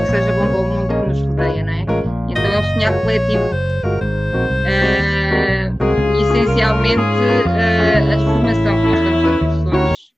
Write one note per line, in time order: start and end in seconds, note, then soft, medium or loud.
0.00 0.89 C#5 loud
0.08 0.40 A#1 loud
0.08 0.85 A#2 medium
0.40 0.55 C2 medium
0.40 0.49 A#3 medium
0.40 0.49 C#4 medium
0.40 0.49 G#4 medium
0.40 0.50 C5 medium
0.57 0.99 A#1 medium
0.89 0.98 A#3 medium
0.89 0.98 C#4 medium
0.89 0.99 G#4 medium
0.89 0.99 D#5 medium
1.06 1.48 C#2 medium
1.06 1.84 C#3 medium
1.37 1.47 G#3 medium
1.37 1.47 C#4 medium
1.37 1.48 F4 medium
1.37 1.48 B4 medium
1.56 1.83 G#1 medium
1.87 2.02 A1 medium
1.87 1.96 G#3 medium
1.87 1.97 C#4 medium
1.87 1.97 F4 medium
1.87 1.97 A#4 loud
2.04 2.32 A#1 medium
2.04 2.82 A#2 medium
2.36 2.52 G#1 medium
2.36 2.45 G#3 medium
2.36 2.46 F4 medium
2.36 2.46 F#4 medium
2.36 2.46 A#4 medium
2.36 2.87 D#5 loud
2.54 2.96 F#1 medium
2.85 2.95 G#3 medium
2.85 2.95 F4 medium
2.85 2.95 F#4 medium
2.85 2.96 A#4 medium
2.85 3.54 C#5 loud
3.03 3.45 A#1 medium
3.34 3.43 G#3 medium
3.34 3.44 F4 medium
3.34 3.44 F#4 medium
3.34 3.44 G#4 medium
3.52 3.79 F#1 medium
3.52 3.85 C5 medium
3.83 3.99 G1 medium
3.83 3.93 G#3 medium
3.83 3.93 F4 medium
3.83 3.93 F#4 medium
3.83 4.01 A#4 medium
3.83 3.94 A#4 medium
4.01 4.28 G#1 medium
4.01 4.78 G#2 medium
4.01 5.45 C5 medium
4.32 4.48 A#1 medium
4.32 4.42 G#3 medium
4.32 4.42 C4 medium
4.32 4.43 F#4 medium
4.32 4.43 A#4 medium
4.50 4.92 C2 medium
4.81 4.91 G#3 medium
4.81 4.91 C4 medium
4.81 4.91 F#4 medium
4.81 4.91 C5 medium
4.99 5.41 D#2 medium
5.31 5.40 G#3 medium
5.31 5.40 C4 medium
5.31 5.41 F#4 medium
5.31 5.41 A#4 medium
5.49 5.76 B1 medium
5.80 5.95 C2 medium
5.80 5.89 G#3 medium
5.80 5.90 C4 medium
5.80 6.46 C#4 medium
5.80 6.46 F4 medium
5.80 5.90 F#4 medium
5.80 6.43 G#4 medium
5.80 5.90 A#4 medium
5.97 6.40 C#2 loud
5.97 6.75 C#3 medium
6.29 6.39 C#4 medium
6.29 6.39 F4 medium
6.29 6.39 G#4 medium
6.47 6.89 C2 medium
6.47 6.97 C#4 medium
6.47 6.97 F4 medium
6.47 6.96 A#4 loud
6.79 6.83 F4 soft
6.79 6.84 A#4 medium
6.88 6.97 C#4 medium
6.88 6.98 F4 medium
6.88 6.98 A#4 medium
6.96 7.38 G#2 loud
6.96 7.46 C#4 medium
6.96 7.45 F4 medium
6.96 7.46 G#4 loud
7.28 7.37 C#4 medium
7.28 7.38 F4 medium
7.28 7.38 A#4 medium
7.45 7.87 F2 medium
7.45 7.92 G#3 medium
7.45 7.92 C#4 medium
7.45 7.95 F4 medium
7.78 7.87 C#4 medium
7.78 7.87 F4 medium
7.78 7.87 G#4 medium
7.94 8.44 C#2 loud
7.94 8.72 C#3 medium
7.94 8.42 A3 medium
7.94 8.42 C#4 medium
7.94 8.42 E4 loud
8.26 8.35 C#4 medium
8.26 8.36 E4 medium
8.26 8.36 A4 medium
8.43 8.93 A1 medium
8.43 9.69 A3 medium
8.43 9.69 C#4 medium
8.43 9.69 E4 loud
8.75 8.80 E4 soft
8.75 8.81 A4 medium
8.83 8.93 C#4 medium
8.83 8.93 E4 medium
8.83 8.93 A4 medium
8.93 9.34 E2 medium
9.24 9.33 C#4 medium
9.24 9.33 E4 medium
9.24 9.34 B4 loud
9.41 9.68 D#2 medium
9.72 9.88 D2 loud
9.72 9.81 C#4 medium
9.72 9.82 E4 medium
9.72 9.82 F#4 medium
9.72 9.95 G4 medium
9.72 9.95 A#4 medium
9.72 9.95 C#5 loud
9.90 9.95 D#2 loud
9.90 9.95 D#3 medium